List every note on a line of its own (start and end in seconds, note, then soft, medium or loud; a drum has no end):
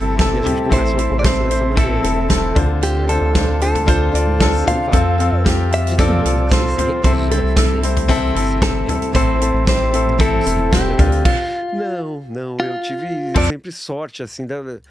0.00 0.41 G1 medium
0.00 0.70 C3 medium
0.00 0.74 C3 medium
0.00 0.16 G3 soft
0.00 2.53 A3 medium
0.00 0.17 C4 medium
0.00 0.17 C4 soft
0.00 0.18 E4 medium
0.00 0.19 E4 medium
0.00 2.53 E4 medium
0.00 0.45 G4 medium
0.00 0.16 A4 medium
0.00 0.18 A4 medium
0.00 0.19 A4 loud
0.00 0.74 C5 medium
0.17 0.44 G3 medium
0.17 0.38 C4 medium
0.17 0.44 C4 medium
0.17 0.39 E4 medium
0.17 0.44 E4 medium
0.17 0.39 A4 medium
0.17 0.42 A4 medium
0.17 kick loud
0.17 snare medium
0.17 closed hi-hat medium
0.21 0.73 A4 medium
0.43 0.71 G3 soft
0.43 0.64 C4 medium
0.43 0.71 C4 soft
0.43 0.65 E4 medium
0.43 0.71 E4 soft
0.43 0.65 G4 medium
0.43 0.71 A4 medium
0.43 closed hi-hat medium
0.43 floor tom medium
0.69 1.08 A1 medium
0.69 1.46 A2 medium
0.69 0.97 A2 medium
0.69 0.98 E3 medium
0.69 0.98 A3 medium
0.69 0.90 C4 medium
0.69 7.00 C4 medium
0.69 0.98 C4 medium
0.69 0.91 E4 medium
0.69 0.98 E4 medium
0.69 0.91 A4 medium
0.69 0.96 A4 medium
0.69 kick medium
0.69 closed hi-hat medium
0.73 1.19 C5 medium
0.96 1.17 C4 medium
0.96 1.24 C4 soft
0.96 1.17 E4 medium
0.96 1.25 E4 medium
0.96 1.24 A4 medium
0.96 1.18 A4 medium
0.96 closed hi-hat medium
1.01 1.22 A3 soft
1.11 1.99 A1 medium
1.19 1.44 C4 medium
1.19 1.25 D5 medium
1.24 1.50 A3 medium
1.24 1.51 C4 medium
1.24 1.44 E4 medium
1.24 1.50 E4 medium
1.24 1.44 A4 medium
1.24 1.49 A4 medium
1.24 1.77 C5 medium
1.24 kick loud
1.24 snare loud
1.24 closed hi-hat loud
1.49 1.70 C4 medium
1.49 1.77 C4 soft
1.49 1.70 E4 medium
1.49 1.77 E4 soft
1.49 1.77 A4 medium
1.49 1.71 C5 medium
1.49 closed hi-hat medium
1.54 1.77 A3 soft
1.76 2.03 A2 medium
1.76 2.04 E3 medium
1.76 2.04 A3 medium
1.76 1.96 C4 medium
1.76 2.04 C4 medium
1.76 1.97 E4 medium
1.76 2.03 E4 medium
1.76 2.86 A4 medium
1.76 1.97 A4 loud
1.76 2.02 A4 loud
1.76 kick medium
1.76 closed hi-hat medium
2.02 2.53 E1 medium
2.02 2.23 C4 medium
2.02 2.29 C4 medium
2.02 2.23 E4 medium
2.02 2.30 E4 medium
2.02 2.30 A4 medium
2.02 2.24 A4 medium
2.02 closed hi-hat medium
2.06 2.27 A3 soft
2.29 2.56 A3 medium
2.29 2.49 C4 medium
2.29 2.56 C4 medium
2.29 2.50 E4 medium
2.29 2.56 E4 medium
2.29 2.50 A4 medium
2.29 2.54 A4 medium
2.29 kick medium
2.29 snare loud
2.29 closed hi-hat medium
2.55 3.18 D2 loud
2.55 4.90 D3 medium
2.55 3.31 D3 medium
2.55 2.82 C4 soft
2.55 2.98 D4 medium
2.55 4.91 F4 medium
2.55 2.98 F4 medium
2.55 2.82 F4 medium
2.55 2.82 A4 medium
2.55 2.99 C5 medium
2.55 kick medium
2.55 closed hi-hat medium
2.55 floor tom medium
2.81 3.08 D3 medium
2.81 3.09 A3 medium
2.81 3.09 C4 medium
2.81 3.08 F4 medium
2.81 3.10 G4 medium
2.81 3.06 A4 medium
2.81 closed hi-hat medium
3.07 3.33 C4 soft
3.07 3.29 D4 medium
3.07 3.34 F4 soft
3.07 3.29 F4 medium
3.07 3.34 A4 medium
3.07 3.61 A4 medium
3.07 3.30 C5 medium
3.07 closed hi-hat medium
3.21 4.10 D2 loud
3.33 3.61 A3 medium
3.33 3.61 C4 medium
3.33 3.55 D4 medium
3.33 3.60 F4 medium
3.33 3.55 F4 medium
3.33 3.58 A4 medium
3.33 3.56 C5 medium
3.33 kick loud
3.33 snare loud
3.33 closed hi-hat medium
3.60 3.86 C4 soft
3.60 3.82 D4 medium
3.60 3.86 F4 soft
3.60 3.82 F4 medium
3.60 3.87 A4 soft
3.60 4.63 A4 medium
3.60 closed hi-hat medium
3.64 3.82 C5 medium
3.75 closed hi-hat medium
3.75 floor tom medium
3.85 4.13 D3 medium
3.85 4.13 A3 medium
3.85 4.14 C4 medium
3.85 4.07 D4 medium
3.85 4.08 F4 medium
3.85 4.12 F4 medium
3.85 4.11 A4 medium
3.85 4.08 C5 loud
3.85 kick loud
3.85 closed hi-hat medium
4.12 4.63 D2 medium
4.12 4.38 C4 soft
4.12 4.34 D4 medium
4.12 4.39 F4 medium
4.12 4.34 F4 medium
4.12 4.39 A4 medium
4.12 4.34 D5 medium
4.12 closed hi-hat medium
4.38 4.66 A3 medium
4.38 4.67 C4 medium
4.38 4.60 D4 medium
4.38 4.60 F4 medium
4.38 4.65 F4 medium
4.38 4.61 A4 medium
4.38 4.63 A4 medium
4.38 kick medium
4.38 snare loud
4.38 closed hi-hat medium
4.64 4.91 C4 soft
4.64 4.86 D4 medium
4.64 4.92 F4 medium
4.64 4.87 F4 medium
4.64 4.92 A4 medium
4.64 4.87 C5 medium
4.64 5.42 F5 medium
4.64 closed hi-hat medium
4.64 floor tom medium
4.91 5.30 F2 medium
4.91 5.19 F3 medium
4.91 7.03 F3 medium
4.91 5.19 A3 medium
4.91 5.13 C4 medium
4.91 5.19 C4 medium
4.91 5.18 F4 medium
4.91 5.13 F4 medium
4.91 5.17 A4 medium
4.91 5.13 A4 medium
4.91 7.02 A4 medium
4.91 kick medium
4.91 closed hi-hat medium
5.18 5.39 C4 medium
5.18 5.44 C4 soft
5.18 5.45 F4 medium
5.18 5.40 F4 medium
5.18 5.45 A4 medium
5.18 5.40 A4 medium
5.18 closed hi-hat medium
5.32 6.21 F2 loud
5.44 5.72 A3 medium
5.44 5.65 C4 medium
5.44 5.72 C4 medium
5.44 5.66 F4 medium
5.44 5.71 F4 medium
5.44 5.66 G4 medium
5.44 5.70 A4 medium
5.44 kick loud
5.44 snare loud
5.44 closed hi-hat medium
5.71 5.92 C4 medium
5.71 5.98 C4 soft
5.71 5.92 F4 medium
5.71 5.98 F4 medium
5.71 5.93 G4 medium
5.71 5.98 A4 soft
5.71 5.98 E5 loud
5.71 closed hi-hat medium
5.87 closed hi-hat medium
5.98 6.25 F3 medium
5.98 6.25 A3 medium
5.98 6.18 C4 loud
5.98 6.25 C4 medium
5.98 6.24 F4 medium
5.98 6.19 F4 medium
5.98 6.22 A4 loud
5.98 6.19 A4 loud
5.98 6.53 D5 medium
5.98 kick loud
5.98 closed hi-hat medium
6.24 6.74 C2 loud
6.24 6.45 C4 medium
6.24 6.49 C4 soft
6.24 6.45 F4 medium
6.24 6.50 F4 medium
6.24 6.51 A4 medium
6.24 6.45 A4 medium
6.24 closed hi-hat medium
6.49 6.77 A3 medium
6.49 6.77 C4 medium
6.49 6.71 C4 medium
6.49 6.76 F4 medium
6.49 6.72 F4 medium
6.49 6.75 A4 medium
6.49 7.03 C5 medium
6.49 kick medium
6.49 snare loud
6.49 closed hi-hat medium
6.53 6.72 A4 medium
6.76 6.97 C4 medium
6.76 7.02 C4 soft
6.76 7.03 F4 medium
6.76 6.98 F4 medium
6.76 7.03 A4 medium
6.76 6.98 C5 medium
6.76 closed hi-hat medium
6.76 floor tom medium
7.02 7.41 C2 medium
7.02 7.29 C3 medium
7.02 9.13 C3 medium
7.02 7.80 C3 medium
7.02 7.30 E3 medium
7.02 7.30 G3 medium
7.02 10.95 A3 medium
7.02 7.30 C4 medium
7.02 7.24 C4 medium
7.02 7.28 E4 medium
7.02 10.95 E4 medium
7.02 7.25 E4 medium
7.02 7.27 A4 medium
7.02 7.12 C5 medium
7.02 kick medium
7.02 closed hi-hat medium
7.06 7.25 A4 medium
7.28 7.54 G3 medium
7.28 7.50 C4 medium
7.28 7.55 C4 medium
7.28 7.56 E4 medium
7.28 7.51 E4 medium
7.28 7.56 A4 medium
7.28 7.80 A4 medium
7.28 7.51 C5 medium
7.28 closed hi-hat medium
7.43 8.31 C2 medium
7.55 7.82 G3 medium
7.55 7.76 C4 medium
7.55 7.82 C4 medium
7.55 7.77 E4 medium
7.55 7.81 E4 medium
7.55 7.77 A4 medium
7.55 7.80 A4 medium
7.55 kick loud
7.55 snare loud
7.55 closed hi-hat loud
7.81 8.07 G3 soft
7.81 8.03 C4 medium
7.81 8.08 C4 soft
7.81 8.08 E4 medium
7.81 8.03 E4 medium
7.81 8.08 A4 medium
7.81 closed hi-hat medium
7.85 8.04 C5 medium
7.97 closed hi-hat medium
7.97 floor tom medium
8.08 8.35 C3 medium
8.08 8.35 E3 medium
8.08 8.35 G3 medium
8.08 8.29 C4 loud
8.08 8.35 C4 medium
8.08 8.34 E4 medium
8.08 8.29 E4 loud
8.08 8.32 A4 loud
8.08 8.30 A4 loud
8.08 kick loud
8.08 closed hi-hat medium
8.34 8.84 G1 medium
8.34 8.59 G3 soft
8.34 8.55 C4 medium
8.34 8.60 C4 medium
8.34 8.61 E4 medium
8.34 8.56 E4 medium
8.34 8.61 A4 medium
8.34 8.56 A4 medium
8.34 closed hi-hat medium
8.60 8.87 G3 medium
8.60 8.88 C4 medium
8.60 8.82 C4 medium
8.60 8.87 E4 medium
8.60 8.82 E4 medium
8.60 9.11 A4 loud
8.60 8.82 A4 medium
8.60 8.85 A4 medium
8.60 kick loud
8.60 snare loud
8.60 closed hi-hat medium
8.87 9.13 G3 soft
8.87 9.08 C4 medium
8.87 9.12 C4 medium
8.87 9.13 E4 medium
8.87 9.09 E4 medium
8.87 9.13 A4 medium
8.87 9.09 A4 medium
8.87 closed hi-hat medium
8.87 floor tom medium
9.02 closed hi-hat soft
9.12 9.52 A1 loud
9.12 9.40 A2 medium
9.12 9.90 A2 medium
9.12 9.40 E3 medium
9.12 9.40 A3 medium
9.12 9.40 C4 medium
9.12 9.34 C4 medium
9.12 11.23 C4 medium
9.12 9.39 E4 loud
9.12 9.35 E4 medium
9.12 9.38 A4 loud
9.12 9.35 A4 medium
9.12 9.64 C5 loud
9.12 kick medium
9.12 closed hi-hat medium
9.39 9.64 A3 soft
9.39 9.61 C4 medium
9.39 9.65 C4 medium
9.39 9.66 E4 medium
9.39 9.61 E4 medium
9.39 9.66 A4 medium
9.39 9.62 A4 medium
9.39 closed hi-hat medium
9.54 10.42 A1 loud
9.65 9.92 A3 medium
9.65 9.92 C4 medium
9.65 9.87 C4 medium
9.65 9.91 E4 medium
9.65 9.88 E4 medium
9.65 9.90 A4 medium
9.65 kick loud
9.65 snare loud
9.65 closed hi-hat loud
9.69 9.88 G4 medium
9.69 10.20 C5 loud
9.91 10.18 A3 medium
9.91 10.13 C4 medium
9.91 10.18 C4 medium
9.91 10.18 E4 medium
9.91 10.14 E4 medium
9.91 10.19 A4 medium
9.91 10.14 A4 medium
9.91 closed hi-hat medium
10.18 10.45 A2 medium
10.18 10.46 E3 loud
10.18 10.46 A3 medium
10.18 10.39 C4 loud
10.18 10.45 C4 loud
10.18 10.45 E4 medium
10.18 10.40 E4 medium
10.18 10.43 A4 medium
10.18 10.75 A4 loud
10.18 10.40 A4 loud
10.18 kick loud
10.18 closed hi-hat medium
10.44 10.95 E1 medium
10.44 10.70 A3 soft
10.44 10.66 C4 medium
10.44 10.72 C4 medium
10.44 10.72 E4 medium
10.44 10.66 E4 medium
10.44 10.72 A4 medium
10.44 10.66 A4 medium
10.44 closed hi-hat medium
10.71 10.98 A3 medium
10.71 10.92 C4 medium
10.71 10.99 C4 medium
10.71 10.92 E4 medium
10.71 10.99 E4 medium
10.71 11.25 G4 medium
10.71 10.97 A4 medium
10.71 10.93 C5 medium
10.71 kick loud
10.71 snare loud
10.71 closed hi-hat medium
10.97 11.23 D2 loud
10.97 11.25 D3 medium
10.97 11.19 C4 medium
10.97 11.26 C4 soft
10.97 11.20 D4 medium
10.97 11.24 F4 medium
10.97 11.25 F4 medium
10.97 11.20 F4 medium
10.97 11.25 A4 medium
10.97 kick loud
10.97 closed hi-hat medium
10.97 floor tom medium
11.12 closed hi-hat soft
11.25 12.00 F4 medium
11.25 kick loud
11.25 crash medium
12.60 13.39 F4 loud
13.34 13.50 F2 loud
13.34 13.50 F3 medium
13.34 13.50 A3 medium
13.34 13.50 C4 medium
13.34 13.50 F4 medium
13.34 13.50 A4 medium
13.34 13.50 A4 loud
13.34 13.50 D5 loud
13.34 kick loud
13.34 crash medium